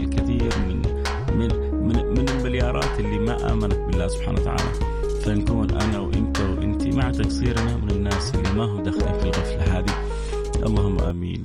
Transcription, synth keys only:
0.00 0.15 C#4 medium
0.18 0.37 C#4 medium
0.40 0.81 A#4 medium
0.84 1.26 G#4 medium
1.28 1.48 A#4 medium
1.50 1.70 G#4 medium
1.72 1.92 D#4 medium
1.94 2.14 G#4 loud
2.17 2.58 B4 medium
2.61 3.02 G#4 medium
3.04 3.24 A#4 medium
3.27 3.68 G#4 medium
3.71 3.90 G#4 medium
3.93 4.34 B4 medium
4.37 4.78 G#4 medium
4.81 5.01 A#4 medium
5.03 5.22 G#4 medium
5.25 5.45 D#4 medium
5.47 5.67 C#4 medium
5.69 6.11 F4 medium
6.14 6.55 C#4 medium
6.57 6.77 D#4 medium
6.80 7.21 C#4 medium
7.23 7.43 C#4 medium
7.46 7.87 A#4 medium
7.90 8.31 G#4 medium
8.34 8.54 A#4 medium
8.56 8.75 G#4 medium
8.78 8.97 D#4 medium
9.00 9.19 G#4 medium
9.22 9.64 B4 medium
9.67 10.08 G#4 medium
10.10 10.30 A#4 medium
10.32 10.74 G#4 medium
10.77 10.96 G#4 medium
10.99 11.10 B4 medium

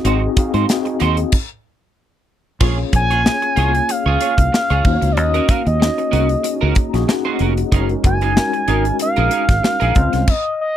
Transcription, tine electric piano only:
0.00 0.05 C4 medium
0.00 0.06 D#4 medium
0.00 0.06 F#4 medium
0.00 0.06 G#4 medium
0.00 1.36 C5 medium
0.00 0.06 D#5 medium
0.00 0.38 F5 medium
0.05 0.31 C4 loud
0.05 0.31 D#4 medium
0.05 0.31 F#4 medium
0.05 0.32 G#4 medium
0.05 0.32 D#5 loud
0.37 0.63 C4 medium
0.37 0.63 D#4 medium
0.37 0.63 F#4 medium
0.37 0.64 G#4 medium
0.37 0.64 F5 medium
0.68 1.21 C4 medium
0.68 1.21 D#4 medium
0.68 1.21 F#4 medium
0.68 1.21 G#4 medium
0.68 1.21 D#5 loud
2.60 3.12 A#3 loud
2.60 3.13 C#4 medium
2.60 3.13 F4 medium
2.60 3.13 G#4 medium
2.60 3.13 C#5 loud
3.25 3.51 A#3 medium
3.25 3.51 C#4 medium
3.25 3.51 F4 medium
3.25 3.51 G#4 medium
3.25 3.51 C#5 medium
3.56 4.58 A#3 medium
3.56 4.58 C#4 medium
3.56 4.59 F4 medium
3.56 4.59 G#4 medium
3.56 4.59 C#5 medium
4.85 5.63 A#3 medium
4.85 5.63 C#4 medium
4.85 5.63 D#4 medium
4.85 5.63 F#4 medium
4.85 4.92 C5 medium
4.93 5.66 C#5 loud
5.80 6.06 A#3 medium
5.80 6.06 C#4 medium
5.80 6.06 D#4 medium
5.80 6.07 F#4 medium
5.80 6.07 C#5 medium
6.12 6.76 A#3 medium
6.12 6.76 C#4 medium
6.12 6.76 D#4 medium
6.12 6.76 F#4 medium
6.12 6.76 G#4 medium
6.77 7.07 A#5 medium
6.93 7.57 A#3 medium
6.93 7.57 C#4 medium
6.93 7.57 D#4 medium
6.93 7.57 F#4 medium
6.93 7.57 G#4 loud
7.09 7.25 F#5 medium
7.26 7.69 D#5 medium
7.72 8.24 G#3 loud
7.72 8.24 C#4 medium
7.72 8.24 D#4 medium
7.72 8.24 F#4 medium
7.72 8.24 A#4 loud
8.36 8.62 G#3 medium
8.36 8.62 C#4 medium
8.36 8.62 D#4 medium
8.36 8.62 F#4 medium
8.36 8.63 A#4 medium
8.67 9.69 G#3 medium
8.67 9.69 C#4 medium
8.67 9.70 D#4 medium
8.67 9.70 F#4 medium
8.67 9.70 A#4 medium
9.96 10.22 G#3 medium
9.96 10.22 C4 medium
9.96 10.22 C#4 medium
9.96 10.22 F4 medium
9.96 10.22 C5 loud

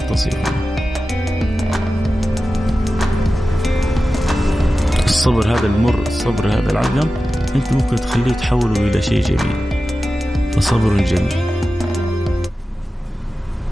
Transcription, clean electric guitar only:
0.00 0.48 D#4 loud
0.48 0.76 D4 loud
0.77 1.09 D#4 loud
1.09 1.42 B3 loud
1.41 3.29 A3 medium
3.65 4.28 C4 loud
4.29 4.92 D4 loud
4.92 5.88 D#4 loud
5.88 6.21 D4 loud
6.20 6.29 A3 medium
6.52 8.40 B3 medium
8.75 9.39 C4 loud
9.39 9.70 D4 loud
9.71 10.02 D4 loud
10.03 10.63 D4 medium
10.99 11.28 C4 medium
11.31 12.51 F4 loud

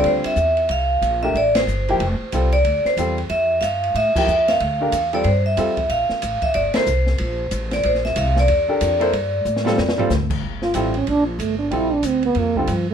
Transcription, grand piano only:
0.00 0.34 D3 medium
0.00 0.34 G3 medium
0.00 0.35 C4 medium
0.00 0.35 F4 medium
0.00 0.35 A4 medium
1.22 1.34 A3 medium
1.22 1.34 D4 medium
1.22 1.35 G4 medium
1.22 1.35 A#4 medium
1.89 1.99 F3 medium
1.89 1.99 A#3 medium
1.89 2.00 E4 medium
1.89 2.00 G4 medium
2.33 2.51 G3 medium
2.33 2.52 C4 medium
2.33 2.51 F4 medium
2.33 2.52 A4 medium
2.98 3.16 G3 medium
2.98 3.16 C4 medium
2.98 3.17 F4 soft
2.98 3.17 A4 medium
4.15 4.26 F3 medium
4.15 4.27 A#3 medium
4.15 4.27 E4 medium
4.15 4.28 G4 medium
4.80 4.91 A3 medium
4.80 4.92 D4 medium
4.80 4.92 G4 soft
4.80 4.92 A#4 medium
5.13 5.24 G3 medium
5.13 5.24 C4 medium
5.13 5.24 F4 medium
5.13 5.24 A4 medium
5.57 5.75 G3 medium
5.57 5.76 C4 medium
5.57 5.76 F4 medium
5.57 5.76 A4 medium
6.75 6.86 A#3 medium
6.75 6.86 E4 medium
6.75 6.86 A4 medium
6.75 6.86 C5 medium
8.69 8.99 D4 medium
8.69 8.99 G4 medium
8.69 8.99 A4 medium
8.69 9.00 A#4 medium
9.00 9.11 A#3 medium
9.00 9.12 E4 medium
9.00 9.12 A4 medium
9.00 9.12 C5 medium
9.65 9.76 G3 medium
9.65 9.76 C4 medium
9.65 9.77 F4 medium
9.65 9.77 A4 loud
9.98 10.09 G3 medium
9.98 10.09 C4 medium
9.98 10.10 F4 medium
9.98 10.10 A4 medium
10.75 10.93 G3 medium
10.75 10.93 C4 medium
10.75 10.93 F4 medium
10.75 10.93 A4 medium
11.71 11.89 G3 medium
11.71 11.89 C4 medium
11.71 11.90 F4 soft
11.71 11.90 A4 medium
12.57 12.67 G3 medium
12.57 12.68 C4 medium
12.57 12.68 F4 medium
12.57 12.69 A4 medium

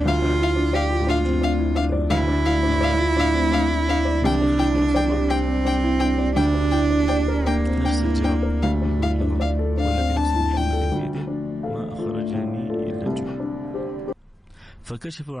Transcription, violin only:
0.08 0.16 F5 medium
0.43 0.51 F5 medium
0.75 0.83 F5 medium
1.10 1.18 F5 medium
1.43 1.51 F5 medium
1.76 1.84 F5 medium
2.10 2.18 F5 medium
2.46 2.54 F5 medium
2.83 2.91 F5 medium
3.19 3.27 F5 medium
3.53 3.61 F5 medium
3.89 3.97 F5 medium
4.25 4.33 G5 medium
4.59 4.67 G5 medium
4.96 5.04 G5 medium
5.30 5.38 G5 medium
5.66 5.74 G5 medium
6.00 6.08 G5 medium
6.36 6.44 G5 medium
6.71 6.79 G5 medium
7.08 7.16 G5 medium
7.46 7.54 G5 medium
7.85 7.93 G5 medium
8.24 8.32 G5 soft
8.63 8.71 F5 medium
9.02 9.10 F5 soft
9.41 9.49 F5 soft
9.80 10.18 F5 medium
10.17 10.58 A5 medium
10.56 10.93 G5 medium

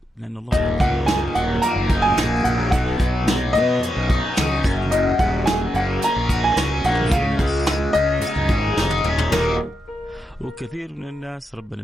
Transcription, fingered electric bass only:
0.53 0.76 D#1 medium
0.80 1.27 C#2 medium
1.35 1.59 D#1 medium
1.76 2.11 F#1 medium
2.17 2.41 A#1 medium
2.45 2.72 A#1 medium
2.72 2.96 B1 medium
3.00 3.56 B1 medium
3.55 3.78 B2 medium
3.96 4.20 B1 medium
4.38 4.61 C#2 medium
4.64 5.11 F#1 medium
5.19 5.66 D#1 medium
5.74 5.97 F#1 medium
6.16 6.51 A#1 medium
6.56 6.80 C#2 medium
6.84 7.12 A#1 medium
7.12 7.35 C#2 loud
7.40 7.86 C#2 medium
7.95 8.18 C#2 medium
8.36 8.47 C#2 medium
8.49 8.74 G#1 medium
8.77 9.01 F1 medium
9.05 9.29 D#1 medium
9.33 9.58 D#1 medium

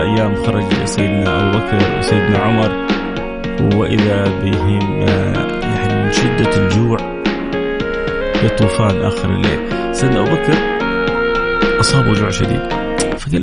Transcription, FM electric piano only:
0.00 0.88 F#3 medium
0.00 0.89 A#3 medium
0.00 0.89 C#4 medium
0.00 0.89 A#4 loud
0.00 0.15 F5 medium
2.07 2.32 F#3 medium
2.07 2.32 A#3 medium
2.07 2.33 C#4 medium
2.07 2.33 A#4 medium
2.34 3.34 F#3 medium
2.34 3.34 A#3 medium
2.34 3.34 C#4 medium
2.34 3.34 A#4 medium
4.25 4.50 F#3 medium
4.25 4.50 A#3 medium
4.25 4.51 C#4 medium
4.25 4.51 A#4 medium
4.53 5.52 F#3 medium
4.53 5.52 A#3 medium
4.53 5.53 D#4 medium
4.53 4.60 A4 medium
4.60 5.56 A#4 loud
6.44 6.69 F#3 medium
6.44 6.69 A#3 medium
6.44 6.69 D#4 medium
6.44 6.69 A#4 medium
6.71 7.70 F3 medium
6.71 7.71 A#3 medium
6.71 7.71 C#4 medium
6.71 7.71 G#4 medium
8.62 9.61 F#3 medium
8.62 9.61 A#3 medium
8.62 9.62 C#4 medium
8.62 9.62 A#4 medium
10.80 11.05 F#3 medium
10.80 11.05 A#3 medium
10.80 11.05 C#4 medium
10.80 11.05 A#4 medium
11.07 12.07 F3 medium
11.07 12.07 A#3 medium
11.07 12.07 C4 medium
11.07 11.14 G#4 medium
11.15 12.11 A#4 medium
12.44 12.69 F5 medium
12.71 12.97 A#5 medium
12.98 13.20 F3 medium
12.98 13.20 A#3 medium
12.98 13.20 C4 medium
12.98 13.20 A#4 medium
12.98 13.20 A#5 medium

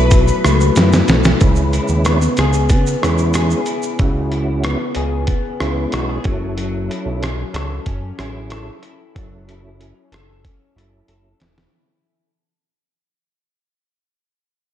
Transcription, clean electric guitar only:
0.00 1.41 B2 medium
0.00 0.11 F#3 medium
0.00 0.44 A3 medium
0.00 0.77 E4 medium
0.12 1.48 F#3 medium
0.45 1.08 A3 medium
0.77 1.74 E4 medium
1.09 1.48 A3 medium
1.42 3.98 C#3 medium
1.74 3.02 E4 medium
2.06 2.70 B3 medium
2.39 3.33 G#4 medium
2.71 4.63 B3 medium
3.03 3.67 E4 medium
3.35 4.95 G#4 medium
3.67 4.31 E4 medium
4.00 6.32 C#3 medium
4.32 5.60 E4 medium
4.64 5.27 B3 medium
4.96 5.93 G#4 medium
5.28 6.31 B3 medium
5.61 6.60 E4 medium
5.93 6.09 F#4 medium
6.09 6.31 G#4 medium
6.25 6.57 F#3 medium
6.57 9.15 F#3 medium
6.90 8.19 E4 medium
7.23 7.86 C#4 medium
7.54 8.51 A4 medium
7.86 9.80 C#4 medium
8.19 8.83 E4 medium
8.51 10.12 A4 medium
8.83 9.48 E4 medium
9.15 12.30 F#3 medium
9.48 10.76 E4 medium
9.80 10.44 C#4 soft
10.12 11.08 A4 medium
10.44 12.30 C#4 medium
10.76 11.41 E4 medium
11.08 12.30 A4 medium
11.41 12.30 E4 medium

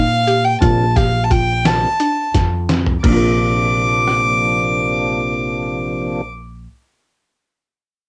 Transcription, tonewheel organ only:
0.60 0.85 C3 medium
0.60 0.85 F3 medium
0.60 0.86 A#3 medium
0.60 0.86 D4 medium
1.64 1.89 C3 medium
1.64 1.89 F3 medium
1.64 1.89 A#3 medium
1.64 1.90 D4 medium
3.03 6.22 C3 medium
3.03 6.22 F3 medium
3.03 6.22 A#3 medium
3.03 6.22 D4 medium

